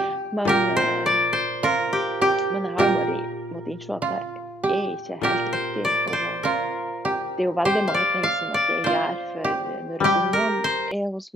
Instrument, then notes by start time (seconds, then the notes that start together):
koto
Already playing: G3 F4 G4
0.45 A#2 G4 A#4
0.77 C5
1.06 D5
1.33 C5
1.63 F4 A#4
1.93 G4
2.21 G4
2.78 A#2 G4 A#4
4.02 F4
4.63 G4
5.21 A#2 G4 A#4
5.53 C5
5.85 D5
6.07 D5
6.13 C5
6.43 F4 A#4
7.05 G4
7.65 G4 C5
7.88 F5
7.94 D5
8.23 F5
8.54 D5
8.84 F4 C5
9.44 G4
10.00 G3 G4
10.05 G4
10.33 A#4
10.64 C5